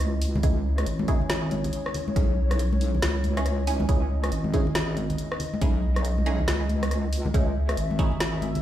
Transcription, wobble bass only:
0.00 0.42 C#2 loud
0.44 0.85 C#2 loud
0.87 1.72 G#1 loud
2.16 3.01 B1 loud
3.03 3.88 C#2 loud
3.89 4.31 C#2 loud
4.32 5.17 G#1 loud
5.62 6.47 B1 medium
6.48 7.33 C#2 loud
7.34 7.76 C#2 loud
7.77 8.62 G#1 loud

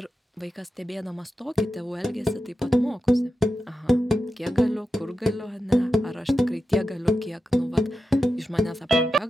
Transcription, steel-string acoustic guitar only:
1.58 1.75 A3 medium
2.04 2.21 B3 medium
2.27 2.44 A3 medium
2.62 2.70 C#4 medium
2.73 2.90 B3 medium
3.08 3.25 B3 medium
3.42 3.59 A3 medium
3.89 4.06 B3 medium
4.11 4.28 A3 medium
4.46 4.54 C#4 medium
4.58 4.74 B3 medium
4.94 5.10 A3 medium
5.26 5.42 A3 medium
5.72 5.89 B3 medium
5.94 6.11 A3 medium
6.29 6.37 C#4 medium
6.39 6.56 B3 medium
6.73 6.90 A3 medium
7.08 7.25 A3 medium
7.53 7.70 B3 medium
7.78 7.94 A3 medium
8.12 8.20 C#4 medium
8.23 8.39 B3 medium
8.59 8.75 A3 medium
8.92 9.08 B3 medium

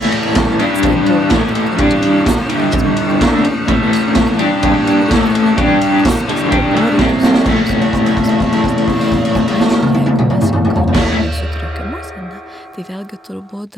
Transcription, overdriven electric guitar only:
0.00 0.58 A2 loud
0.00 0.59 E3 loud
0.00 0.59 A3 loud
0.60 1.30 G3 medium
0.60 1.30 D4 loud
0.60 1.31 G4 loud
1.30 1.77 A2 medium
1.30 1.77 E3 loud
1.30 1.77 A3 loud
1.77 2.24 G3 loud
1.77 2.25 D4 loud
1.77 2.25 G4 loud
2.25 muted overdriven electric guitar stroke medium
2.49 3.20 G2 medium
2.49 3.19 D3 loud
2.49 3.20 G3 loud
3.20 3.43 D3 medium
3.20 3.43 A3 loud
3.20 3.44 D4 loud
3.44 3.63 A2 medium
3.44 3.63 E3 medium
3.67 4.38 A2 medium
3.67 4.38 E3 loud
3.67 4.39 A3 loud
4.38 5.09 G3 loud
4.38 5.09 D4 loud
4.38 5.10 G4 loud
5.09 5.56 A2 loud
5.09 5.56 E3 loud
5.09 5.57 A3 loud
5.56 6.03 G3 medium
5.56 6.04 D4 loud
5.56 6.04 G4 loud
6.04 muted overdriven electric guitar stroke medium
6.29 6.51 G2 loud
6.29 6.51 D3 medium
6.29 6.48 G3 loud
6.49 6.73 G3 loud
6.49 6.74 D4 loud
6.49 6.74 G4 loud
6.75 6.97 D3 medium
6.75 6.98 A3 loud
6.75 6.98 D4 loud
6.98 7.43 C3 medium
6.98 7.45 G3 loud
6.98 7.46 C4 loud
7.44 10.93 A2 medium
7.44 10.94 E3 loud
7.48 10.96 A3 loud
10.93 11.15 A2 medium
10.93 11.16 E3 loud
10.93 11.17 A3 loud

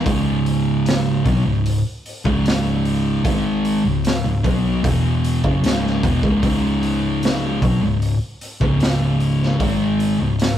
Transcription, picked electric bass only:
0.06 1.22 C#1 medium
1.26 1.44 B1 medium
1.45 1.83 C#1 medium
2.25 3.21 C#1 medium
3.25 3.81 G#1 medium
3.85 4.22 C#1 medium
4.24 4.43 C#1 medium
4.45 4.81 B1 medium
4.84 5.40 E1 medium
5.44 5.62 F#1 medium
5.63 6.00 C#1 medium
6.04 6.22 E1 medium
6.23 6.42 C#1 medium
6.43 7.58 C#1 medium
7.62 7.81 B1 medium
7.82 8.19 C#1 medium
8.61 9.56 C#1 medium
9.60 10.16 G#1 medium
10.20 10.57 C#1 medium

